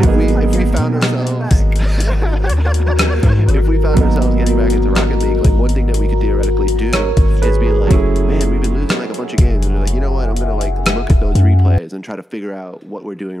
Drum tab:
HH |xxxxxxxxx-xxxxx-|xxxxxxxxx-xxxxx-|xxxxxxxxx-xxxxx-|
SD |----r-------r---|----r-------r---|----r-------r---|
BD |o-----o------o--|o-----o------o--|o-----o------o--|